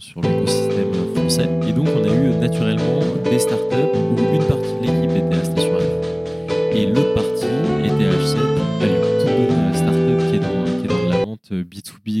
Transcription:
0.23 fingered electric bass A1, nylon-string guitar A3 C4 G4 B4, kick, snare
0.46 nylon-string guitar C4 G4 B4, snare
0.70 cross-stick, snare
0.92 kick, snare
1.15 fingered electric bass E2, nylon-string guitar E3 C4 G4 B4, kick, snare
1.39 snare
1.61 cross-stick, snare
1.85 nylon-string guitar D4 A4 B4, kick, snare
2.08 fingered electric bass E1, nylon-string guitar E3, kick, cross-stick, snare
2.31 snare
2.55 snare
2.77 nylon-string guitar D4 A4 B4, kick, cross-stick, snare
3.00 fingered electric bass B1, nylon-string guitar B2, kick, snare
3.24 nylon-string guitar D4 A4 B4, snare
3.47 cross-stick, snare
3.70 nylon-string guitar C4 G4 B4, kick, snare
3.93 fingered electric bass A1, nylon-string guitar A3, kick, snare
4.16 nylon-string guitar C4 G4 B4, snare
4.40 cross-stick, snare
4.63 kick, snare
4.86 fingered electric bass E2, nylon-string guitar E3 C4 G4 B4, kick, snare
5.09 snare
5.33 cross-stick, snare
5.56 nylon-string guitar D4 A4 B4, kick, snare
5.79 fingered electric bass E1, nylon-string guitar E3, kick, cross-stick, snare
6.02 snare
6.25 snare
6.48 nylon-string guitar D4 A4 B4, kick, cross-stick, snare
6.71 fingered electric bass B1, nylon-string guitar B2, kick, snare
6.95 nylon-string guitar D4 A4 B4, snare
7.17 cross-stick, snare
7.41 nylon-string guitar A3 C4 F#4, kick, snare
7.64 fingered electric bass D2, nylon-string guitar D3, kick, snare
7.68 alto saxophone F#4
7.87 fingered electric bass D2, alto saxophone A4, snare
8.11 nylon-string guitar A3 C4 F#4, cross-stick, snare
8.34 alto saxophone A4, kick, snare
8.57 fingered electric bass A1, nylon-string guitar A2, alto saxophone C5, kick, snare
8.80 nylon-string guitar A3 C4 F#4, alto saxophone B4, snare
9.03 cross-stick, snare
9.26 nylon-string guitar B3 D4 G4, alto saxophone A4, kick, snare
9.49 fingered electric bass E2, nylon-string guitar E3, alto saxophone G4, kick, cross-stick, snare
9.72 fingered electric bass E2, nylon-string guitar B3 D4 G4, snare
9.95 snare
10.19 kick, cross-stick, snare
10.42 fingered electric bass B1, nylon-string guitar B2 B3 D4 G4, kick, snare
10.65 snare
10.88 fingered electric bass A#1, nylon-string guitar C#4 G#4 C5, cross-stick, snare
11.11 nylon-string guitar C4 G4 B4, kick, snare

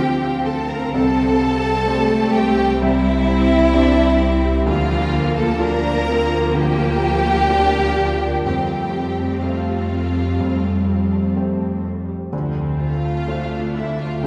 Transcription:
Already playing: double bass section D2, felt piano D2 D3, harp D3 C4 A4 C5 F5, viola section F3 C4, violin section G4 G5
0.00 felt piano F3 F4 C5, cello section C4, harp F6
0.23 harp F5
0.44 violin section A4 A5, harp C5
0.69 violin section A#4 A#5, harp F5
0.92 double bass section C2, felt piano C2 C3, harp C3, viola section G3 C4, violin section A4 A5
1.17 harp C4
1.41 harp C5
1.65 harp G5
1.87 felt piano G3 C4 C5, cello section A3, harp C6
2.11 harp G5
2.33 violin section G4 G5, harp C5
2.59 harp G4
2.80 felt piano C2 C3, cello section G3, harp G3, violin section E4 E5
3.05 harp C4
3.27 cello section C4, harp C5
3.52 harp G5
3.74 felt piano G3 C4 C5, cello section D4, harp C6
3.98 harp G5
4.19 cello section C4, harp C5
4.45 harp G4
4.66 double bass section D2, felt piano D2 D3, harp D3, viola section F3 A#3, cello section A#3, violin section F4 F5
4.91 harp F3
5.13 harp A#4
5.36 violin section A4 A5, harp F5
5.59 felt piano A#3 F4 A#4, cello section D4, violin section A#4 A#5, harp A#5
5.84 harp F5
6.07 cello section C4, harp F4
6.32 harp A#4
6.54 felt piano D2 D3, harp D3, cello section A#3, violin section G4 G5
6.78 harp F3
7.02 harp A#4
7.26 harp F5
7.49 felt piano A#3 F4 A#4, cello section D4, harp A#5
7.73 harp F5
7.98 harp F4
8.22 harp A#4
8.45 felt piano F1 F2, double bass section F2, harp F3, viola section G3 A3, cello section C4, violin section G4 G5
8.70 harp C4
8.95 harp G4
9.18 harp A5
9.42 felt piano A3 G4 C5, violin section F4 F5, harp G5
9.67 harp A5
9.91 harp C5
10.15 harp G4
10.40 felt piano F1 F2, harp G3
10.64 harp C4
10.88 harp G4
11.12 harp A5
11.36 felt piano A3 G4 C5, harp G5
11.61 harp A5
11.84 harp C5
12.09 harp G4
12.32 double bass section D2, felt piano D2 D3, harp D3, viola section F3 C4
12.56 harp C4
12.80 viola section A3, violin section F4 F5, harp F4
13.04 harp A5
13.28 felt piano A3 F4 C5, viola section D4, harp F5
13.52 harp A5
13.75 violin section E4 E5, harp C5
13.99 harp F4, violin section F4 F5
14.22 violin section G4 G5

